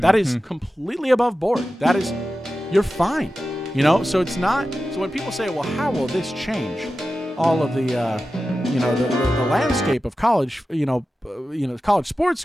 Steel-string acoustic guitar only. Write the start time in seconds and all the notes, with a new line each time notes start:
1.99 D#3 A#3 D4 G4
2.44 D#3 A#3 D4 G4
2.91 D#3 A#3 D4 G4
3.37 D#3 A#3 D4 G4
3.81 C3 A#3 D#4 G4
4.26 C3 A#3 D#4 G4
4.71 C3 A#3 D#4 G4
5.18 C3 A#3 D#4 G4
5.62 F3 C4 D#4 A4
6.09 F3 C4 D#4 A4
6.54 F3 C4 D#4 A4
6.99 F3 C4 D#4 A4
7.44 B2 F#3 A3 D#4
7.88 B2 F#3 A3 D#4
8.33 B2 F#3 A3 D#4
8.78 B2 F#3 A3 D#4
9.23 A#2 G#3 D4 G4
9.69 A#2 G#3 D4 G4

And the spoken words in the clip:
That is completely above board. That is you're fine. You know, so it's not so when people say, "Well, how will this change all of the uh you know the, the the landscape of college you know uh, you know college sports